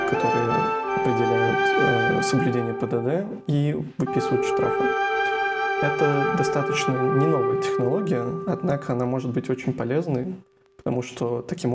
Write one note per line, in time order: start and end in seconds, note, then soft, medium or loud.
0.00 2.83 C4 medium
0.00 3.04 D4 medium
0.00 2.86 F4 medium
0.00 0.11 G4 medium
0.00 0.83 G4 medium
0.00 0.16 G5 medium
0.12 0.21 A4 medium
0.12 0.50 A4 medium
0.12 0.48 A5 loud
0.20 0.28 C5 medium
0.26 0.82 A4 medium
0.49 3.43 A4 medium
0.49 0.77 A5 medium
0.77 0.83 A5 medium
0.82 3.11 G4 medium
0.82 3.97 G4 medium
0.82 0.89 A5 medium
0.88 3.16 G5 loud
4.06 4.18 G4 medium
4.06 7.83 G5 medium
4.17 4.28 G4 medium
4.17 4.30 A4 medium
4.28 4.39 G4 medium
4.28 4.42 G4 medium
4.39 4.50 G4 medium
4.39 4.53 A4 medium
4.51 4.60 G4 medium
4.51 4.64 G4 medium
4.60 4.70 G4 soft
4.60 4.78 A4 medium
4.71 4.82 G4 medium
4.76 4.90 G4 medium
4.82 4.91 G4 soft
4.88 5.02 G4 medium
4.88 5.00 A4 medium
4.99 5.12 G4 medium
4.99 5.12 G4 soft
5.10 5.23 G4 medium
5.10 5.22 A4 medium
5.20 5.33 G4 medium
5.20 5.35 G4 soft
5.32 5.45 G4 medium
5.32 5.45 A4 medium
5.43 5.58 G4 medium
5.43 5.55 G4 medium
5.56 5.65 G4 medium
5.56 5.70 A4 medium
5.65 5.77 G4 soft
5.65 5.81 G4 medium
5.77 5.86 G4 medium
5.77 5.92 A4 medium
5.86 5.97 G4 soft
5.91 6.04 G4 medium
5.97 6.07 G4 medium
6.02 6.15 A4 medium
6.08 6.17 G4 soft
6.13 6.26 G4 medium
6.13 6.27 G4 medium
6.24 6.38 G4 medium
6.24 6.38 A4 medium
6.36 6.49 G4 medium
6.36 6.48 G4 medium
6.47 6.60 G4 soft
6.47 6.60 A4 medium
6.59 6.71 G4 medium
6.70 6.80 G4 soft
6.70 6.81 A4 medium
6.79 8.51 G4 loud
6.79 6.94 G4 medium
6.94 7.04 G4 soft
7.04 7.15 G4 medium
7.15 7.24 G4 medium
7.24 7.34 G4 medium
7.34 10.48 G4 medium